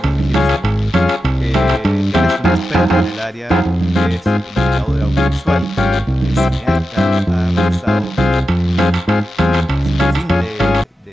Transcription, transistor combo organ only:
\new Staff \with { instrumentName = "Transistor combo organ" } { \time 4/4 \key f \minor \tempo 4 = 199 r4 <des' f' aes'>8 r4. <des' f' aes'>8 r8 | r4 <c' e' g'>8 r4. <c' e' g'>8 r8 | <c' f' aes'>8 r8 <c' f' aes'>8 <c' f' aes'>8 r4. <c' f' aes'>8 | r4 <c' f' aes'>8 r8 <c' f' aes'>8 r8 <c' f' aes'>8 r8 |
r4 <des' f' aes'>8 r8 <des' f' aes'>8 r8 <des' f' g'>8 r8 | r4 <c' e' g'>8 r8 <c' e' g'>8 r8 <c' e' g'>8 r8 | r4 <c' f' aes'>8 r8 <c' f' aes'>8 r8 <c' f' aes'>8 r8 | r4 <c' f' aes'>8 r8 <c' f' aes'>8 r8 <c' f' aes'>8 r8 |
r4 <des' f' aes'>8 r8 <des' f' aes'>8 r8 <des' f' aes'>8 r8 | }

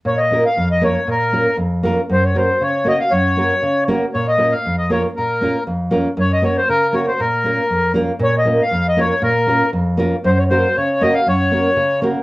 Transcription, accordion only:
\new Staff \with { instrumentName = "Accordion" } { \time 2/4 \key bes \minor \tempo 4 = 118 des''16 ees''8 f''8 ees''16 des''8 | bes'4 r4 | c''16 des''16 c''8 des''8 ees''16 f''16 | des''4. r8 |
des''16 ees''8 f''8 ees''16 des''8 | bes'4 r4 | des''16 ees''16 des''16 c''16 bes'8 des''16 c''16 | bes'4. r8 |
des''16 ees''8 f''8 ees''16 des''8 | bes'4 r4 | c''16 des''16 c''8 des''8 ees''16 f''16 | des''4. r8 | }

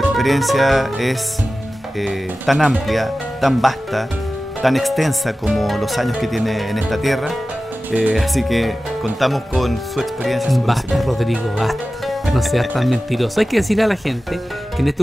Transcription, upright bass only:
\new Staff \with { instrumentName = "Upright bass" } { \clef bass \time 6/8 \tempo 4. = 88 a,4. a,4. | a,8 r2 r8 | d,2 r4 | d,8 r2 r8 |
d,2 r4 | d,8 r2 r8 | d,2 r4 | d,8 r2 r8 |
d,2 r4 | d,8 r2 r8 | a,,4. a,,4 e,8 | }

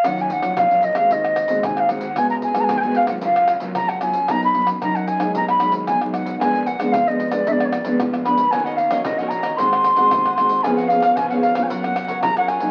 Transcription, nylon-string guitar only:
\new Staff \with { instrumentName = "Nylon-string guitar" } { \time 4/4 \key ees \minor \tempo 4 = 113 << { <ges des' f'>8 r16 <ges des' f'>8 <ges des' f'>8 <aes c' ges'>4 <aes c' ges'>8. <aes c' ges'>16 r16 | <aes ces' ges'>8. <aes ces' ges'>8 <aes ces' ges'>8 <ges bes f'>4 <ges bes f'>8. <ges bes f'>16 r16 | <fis ais dis'>8 <fis ais dis'>16 r16 <fis ais dis'>8. <fis aes dis'>8. <ges aes ees'>8. <ges aes ees'>8. | <aes ces' d'>8 r16 <aes ces' d'>8 <aes ces' d'>8 <aes ces' d'>16 <aes ces' d'>8 r16 <aes ces' d'>8. <aes ces' d'>16 r16 |
<bes des' ges'>8 r16 <bes des' ges'>8 <bes des' ges'>8. <aes c' ges'>8. <aes c' ges'>8. <aes c' ges'>8 | <ces' des' aes'>8 <ces' des' aes'>8 r16 <ces' des' aes'>8 <bes des' f'>8 <bes des'>8. <bes des' f'>8. <ges bes ees'>16 | } \\ { ees4 bes,4 ees4 ees4 | des4 aes,4 des4 des4 | b,4 fis,4 ces4 ces4 | bes,4 f4 bes,4 f4 |
ees4 bes,4 ees4 ees4 | f4 f4 ges4 des4 | } >> }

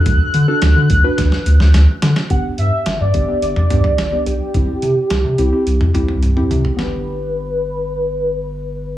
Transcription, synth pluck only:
\new Staff \with { instrumentName = "Synth pluck" } { \time 4/4 \key g \major \tempo 4 = 107 <d' fis' a'>8 r16 <d' fis' a'>8. r16 <d' fis' b'>4.~ <d' fis' b'>16 r8 | <b d' g'>4~ <b d' g'>16 r16 <b d' g'>16 <b d' g'>8 r16 <b d' g'>8 r16 <b d' g'>8 r16 | <c' e' g'>4~ <c' e' g'>16 r16 <c' e' g'>16 <c' e' g'>8 r16 <c' e' g'>8 r16 <c' e' g'>8 r16 | <b d' g'>1 | }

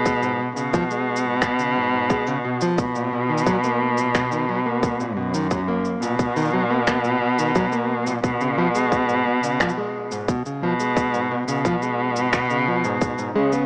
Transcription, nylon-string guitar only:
\new Staff \with { instrumentName = "Nylon-string guitar" } { \clef bass \time 4/4 \key cis \mixolydian \tempo 4 = 88 gis16 gis,16 b,16 cis16 eis16 gis8 gis,16 b,16 cis16 gis,16 gis,16 gis16 cis16 b,16 eis16 | r16 ais,16 b,16 dis16 fis16 ais8 ais,16 b,16 dis16 fis16 ais8 ais,16 b,16 dis16 | fis16 ais8 ais,16 b,16 dis16 fis16 ais8 ais,16 b,16 dis16 fis16 ais8 ais,16 | b,16 cis16 eis16 gis8 gis,16 b,16 cis16 eis16 gis8 gis,16 b,16 cis16 eis16 gis16~ |
gis16 gis,16 b,16 cis16 eis16 gis8 gis,16 b,16 cis16 eis16 gis,16 gis,16 gis,16 gis16 b16 | }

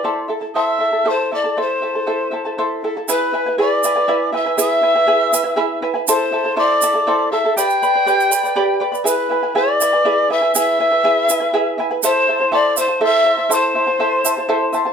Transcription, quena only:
\new Staff \with { instrumentName = "Quena" } { \time 6/8 \key a \minor \tempo 4. = 80 d'''8 r8 e'''4 c'''8 d'''8 | c'''2 r4 | b''4 d'''4. e'''8 | e'''2~ e'''8 r8 |
c'''4 d'''4. e'''8 | g'''2~ g'''8 r8 | b''4 d'''4. e'''8 | e'''2~ e'''8 r8 |
c'''4 d'''8 c'''8 e'''4 | c'''2~ c'''8 r8 | }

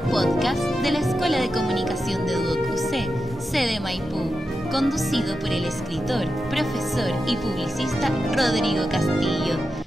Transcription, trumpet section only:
\new Staff \with { instrumentName = "Trumpet section" } { \time 6/8 \key ees \major \tempo 4. = 122 c''8 bes'8 c''8 d''8 c''8 d''8~ | d''8 c''8 c''8 a'8 bes'8 c''8 | bes'2.~ | bes'2~ bes'8 c''8 |
bes'8 c''8 d''8 ees''8 d''8 ees''8 | ees''8 f''8 ees''8 ees''8 c''8 bes'8 | aes'2.~ | aes'2~ aes'8 c''8 |
bes'8 c''8 d''8 ees''8 d''8 ees''8 | ees''8 f''8 ees''8 c''8 bes'8 aes'8 | }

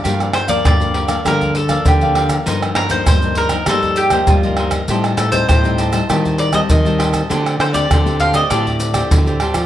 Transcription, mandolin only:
\new Staff \with { instrumentName = "Mandolin" } { \time 4/4 \key g \minor \tempo 4 = 99 r8 c''16 d''16 d''4 bes'8 a'8 g'8. r16 | r8 bes'16 c''16 c''8 bes'8 a'8 g'8 f'8. r16 | r8 a'16 c''16 c''4 r8 d''16 ees''16 ees''4 | r8 c''16 d''8. f''16 ees''16 d''4 r4 | }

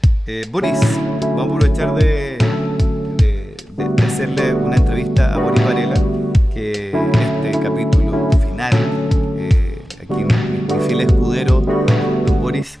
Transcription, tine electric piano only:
\new Staff \with { instrumentName = "Tine electric piano" } { \time 4/4 \key d \major \tempo 4 = 76 r8. <d fis a cis' e'>8. <d fis a cis' e'>8. <d fis a cis' e'>16 r8 <d fis a cis' a'>4 | r8. <d g a b fis'>8. <d g a b fis'>4~ <d g a b fis'>16 <d g a b fis'>4~ <d g a b fis'>16 | r8. <d fis a cis' e'>8. <d fis a cis' e'>8. <d fis a cis' e'>16 r8 <d fis a cis' a'>4 | r8. <d g a b fis'>8. <d g a b fis'>4~ <d g a b fis'>16 <d g a b fis'>4~ <d g a b fis'>16 | }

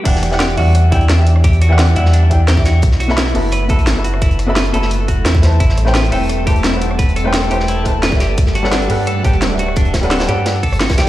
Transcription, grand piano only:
\new Staff \with { instrumentName = "Grand piano" } { \time 4/4 \key e \minor \tempo 4 = 173 <e e' g' d'' fis''>8. <e e' g' d'' fis''>8. <e g e' d'' fis''>4 <e e' g' d'' g''>16 r8 <e e' g' d'' e''>8.~ | <e e' g' d'' e''>8. <e e' g' d'' fis''>8. <e g e' d'' fis''>4 <e e' g' d'' g''>16 r8 <e e' g' d'' e''>8. | r8. <b fis' a' e'' b''>8. <b fis' a' e'' b''>4 <b fis' a' e'' b''>16 r8 <b fis' a' e'' b''>8.~ | <b fis' a' e'' b''>8. <b fis' a' e'' b''>8. <b fis' a' e'' b''>4 r4 <a e' b' c'' a''>8~ |
<a e' b' c'' a''>8. <a e' b' c'' g''>8. <a c' e' b' g''>4 <a e' b' c'' a''>16 r8 <a e' b' c'' fis''>8.~ | <a e' b' c'' fis''>8. <a e' b' c'' g''>8. <a e' b' c'' g''>4 <a e' b' c'' a''>16 r8 <g d' a' b' e''>8.~ | <g d' a' b' e''>8. <g d' a' b' fis''>8. <g d' a' b' fis''>4 <g d' a' b' g''>16 r8 <g d' a' b' e''>8.~ | <g d' a' b' e''>8. <g d' a' b' fis''>8. <g d' a' b' fis''>4 r4 <e e' g' d'' g''>8 | }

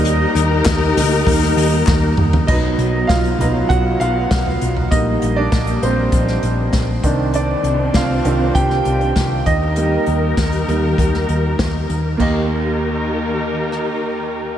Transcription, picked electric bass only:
\new Staff \with { instrumentName = "Picked electric bass" } { \clef bass \time 4/4 \key ees \major \tempo 4 = 99 ees,8 ees,8 ees,8 d,8 ees,8 ees,8 ees,8 ees,8 | b,,8 b,,8 b,,8 b,,8 b,,8 b,,8 b,,8 b,,8 | bes,,8 bes,,8 bes,,8 bes,,8 bes,,8 bes,,8 bes,,8 c,8~ | c,8 c,8 c,8 c,8 c,8 c,8 c,8 ees,8~ |
ees,8 ees,8 ees,8 ees,8 ees,8 ees,8 ees,8 ees,8 | ees,1 | }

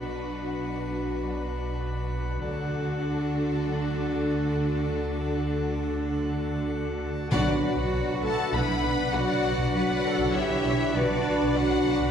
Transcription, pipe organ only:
\new Staff \with { instrumentName = "Pipe organ" } { \time 4/4 \key b \minor \tempo 4 = 100 <d' fis' b' fis''>1 | <d' fis' a' fis''>1~ | <d' fis' a' fis''>1 | <d' b' fis''>1~ |
<d' b' fis''>1 | }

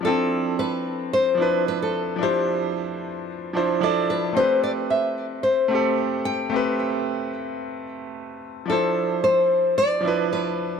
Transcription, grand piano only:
\new Staff \with { instrumentName = "Grand piano" } { \time 4/4 \key d \dorian \tempo 4 = 111 <f c' d' e'>2~ <f c' d' e'>8 <f d' e' b'>4. | <f d' e' c''>2~ <f d' e' c''>8 <f d' e' c''>16 r16 <f d' e' d''>4 | <a c' g' b'>2~ <a c' g' b'>8 <a c' g' a'>4. | <a c' g' b'>2~ <a c' g' b'>8 r4. |
<f d' e' c''>2~ <f d' e' c''>8 <f d' e' b'>4. | }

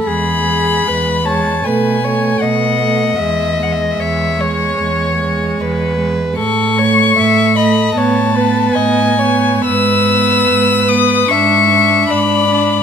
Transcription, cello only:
\new Staff \with { instrumentName = "Cello" } { \clef bass \time 4/4 \key e \major \tempo 4 = 75 e,4 e,4 b,4 b,4 | e,4 e,4 e,4 e,4 | a,4 a,4 a,4 a,4 | gis,4 gis,4 gis,4 gis,4 | }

